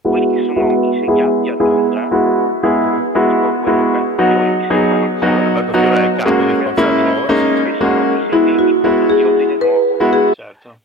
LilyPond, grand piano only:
\new Staff \with { instrumentName = "Grand piano" } { \time 4/4 \key e \lydian \tempo 4 = 116 <gis b e' fis'>8 r8 <gis b e' fis'>8 r8 <gis b e' gis'>8 r8 <gis b e' gis'>8 r8 | <gis b e' fis'>8 r8 <gis b e' gis'>8 r8 <gis b e' fis'>8 r8 <gis b e' fis'>8 r8 | <fis b dis' fis'>8 r8 <fis b dis' gis'>8 r8 <fis b dis' fis'>8 r8 <fis b dis' fis'>8 r8 | <gis ais cis' fis'>8 r8 <gis ais cis' e'>8 r8 <gis ais cis' dis'>8 r8 <gis ais cis' fis'>8 r8 |
<gis b e' fis'>8 r8 <gis b e' fis'>4~ <gis b e' fis'>16 r4 <gis b e' fis'>8. | }